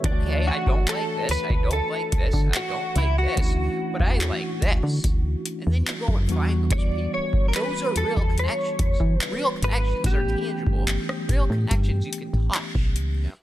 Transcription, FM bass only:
\new Staff \with { instrumentName = "FM bass" } { \clef bass \time 4/4 \key d \major \tempo 4 = 72 d,8. r8. d,16 d,8 r16 d,16 d16 r8 cis,8 | d,8 r16 e,8 r16 d,16 d16 d,8 r16 e,16 r16 fis,16 e,8~ | e,8. r8. e,16 e,8 r16 e,16 e16 r8 gis,,8 | a,,8 r16 g,,8 r16 a,,16 a,16 g,8 r16 a,,16 r16 b,,16 cis,8 | }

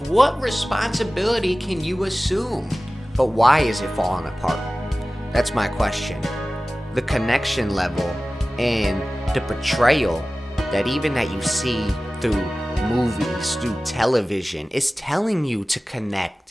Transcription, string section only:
\new Staff \with { instrumentName = "String section" } { \time 4/4 \key gis \minor \tempo 4 = 69 << { gis1 | <gis dis'>1 | <cis' e'>1 | b'2 ais''2 | } \\ { <b dis'>2 cis'2 | b1 | <cis dis''>1 | <dis fis'>1 | } >> }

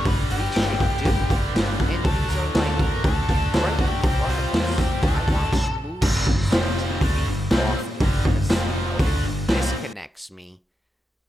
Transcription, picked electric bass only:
\new Staff \with { instrumentName = "Picked electric bass" } { \clef bass \time 4/4 \key d \mixolydian \tempo 4 = 121 g,,8 g,,8 g,,4 g,,8 g,,8 g,,4 | d,8 d,8 d,4 d,8 d,8 d,4 | c,8 c,8 e,4 d,8 d,8 r4 | \key f \lydian g,,8 g,,8 f,,4 d,8 g,,8 c,8 r8 |
g,,8 g,,8 f,,4 d,8 g,,8 c,8 r8 | }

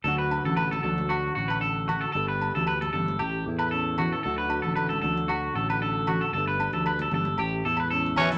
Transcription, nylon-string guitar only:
\new Staff \with { instrumentName = "Nylon-string guitar" } { \time 4/4 \key d \major \tempo 4 = 114 << { <fis a d' fis'>8 d'8 a8 d'8 fis'4 d'8 fis'8 | <g a d' a'>8 d'8 a8 d'8 r8 e'8 cis'8 e'8 | <fis a d' fis'>8 d'8 a8 d'8 fis'4 d'8 fis'8 | <g a d' a'>8 d'4 d'8 r8 e'8 cis'8 cis'16 e'16 | } \\ { d4. fis4 a,4. | g,4. g8 a,4. e8 | d4. fis4 a,4. | g,4. g8 a,4. e8 | } >> }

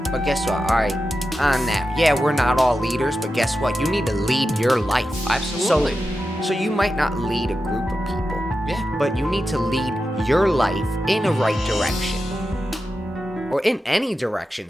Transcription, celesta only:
\new Staff \with { instrumentName = "Celesta" } { \time 4/4 \key e \minor \tempo 4 = 142 <g'' g'''>8 <b'' b'''>8 <a'' a'''>4 <g'' g'''>8 <b'' b'''>4 <b'' b'''>8 | <a'' a'''>8 <b'' b'''>8 <a'' a'''>8. <c'' c'''>16 r8 <c'' c'''>8 <a'' a'''>8 r8 | <a'' a'''>8 <c'' c'''>8 <b'' b'''>4 <a'' a'''>4 <c'' c'''>4 | <g'' g'''>8 a''8 <g'' g'''>8. <b'' b'''>16 r8 <b'' b'''>8 <g'' g'''>8 r8 |
<g'' g'''>8 <b'' b'''>8 <a'' a'''>4 <g'' g'''>8 <b'' b'''>4 <b'' b'''>8 | <a'' a'''>8 <b'' b'''>8 <a'' a'''>8. <c'' c'''>16 r8 <c'' c'''>8 <a'' a'''>8 r8 | <a'' a'''>8 <c'' c'''>8 <b'' b'''>4 <a'' a'''>4 <c'' c'''>4 | r1 | }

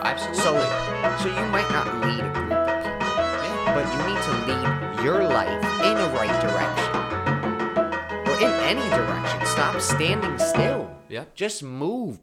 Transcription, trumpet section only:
\new Staff \with { instrumentName = "Trumpet section" } { \time 4/4 \key e \major \tempo 4 = 183 r4 <b' dis''>8 <cis'' e''>8 <b' dis''>8 <a' cis''>8 <gis' b'>8 <gis' b'>8 | <fis' b'>8 <b' dis''>4 r2 r8 | r4 <b' dis''>8 <cis'' e''>8 <b' dis''>8 <a' cis''>8 <gis' b'>8 <fis' b'>8~ | <fis' b'>8 <b' dis''>4 r2 r8 |
r4 <b' dis''>8 <cis'' e''>8 <b' dis''>8 <a' cis''>8 <gis' b'>8 <fis' b'>8~ | <fis' b'>8 <b' dis''>4 r2 r8 | r4 <b' dis''>8 <cis'' e''>8 <b' dis''>8 <a' cis''>8 <gis' b'>4 | <fis' b'>8 <b' dis''>4 r2 r8 |
gis''8 r2. r8 | }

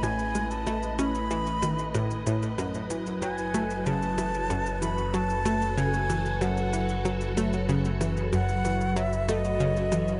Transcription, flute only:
\new Staff \with { instrumentName = "Flute" } { \time 4/4 \key fis \dorian \tempo 4 = 94 gis''8. a''8. b''2 r8 | r4 gis''4 a''4. b''8 | a''4 gis''4 fis''4. r8 | r4 fis''4 e''8 dis''4. | }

